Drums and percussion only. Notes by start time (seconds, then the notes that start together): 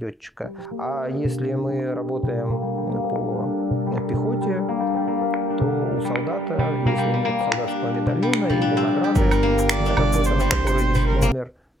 0.59 darbuka tek
0.86 darbuka ka
0.97 finger snap
1.25 darbuka dum
1.79 finger snap
2.23 darbuka dum
2.50 darbuka dum
3.04 darbuka ka, darbuka tek
3.16 finger snap
3.60 darbuka tek
3.71 darbuka dum
3.86 darbuka ka
3.98 finger snap, darbuka ka
4.14 darbuka dum
4.52 darbuka ka
4.68 darbuka ka
4.94 darbuka tek
5.22 darbuka ka
5.34 finger snap
5.61 darbuka dum
6.16 finger snap
6.59 darbuka dum
6.86 darbuka dum
7.41 darbuka ka, darbuka tek
7.52 finger snap
7.95 darbuka tek
8.07 darbuka dum
8.22 darbuka ka
8.34 finger snap, darbuka ka
8.50 darbuka dum
8.88 darbuka ka
9.04 darbuka ka
9.15 kick, shaker
9.31 low woodblock, shaker
9.58 darbuka ka, darbuka tek, shaker
9.69 finger snap, shaker
9.86 darbuka ka, shaker
9.97 darbuka dum, low woodblock
10.13 darbuka tek, shaker
10.24 shaker
10.40 shaker
10.51 finger snap, kick
10.67 low woodblock, shaker
10.78 shaker
10.94 darbuka dum, shaker
11.22 darbuka dum, shaker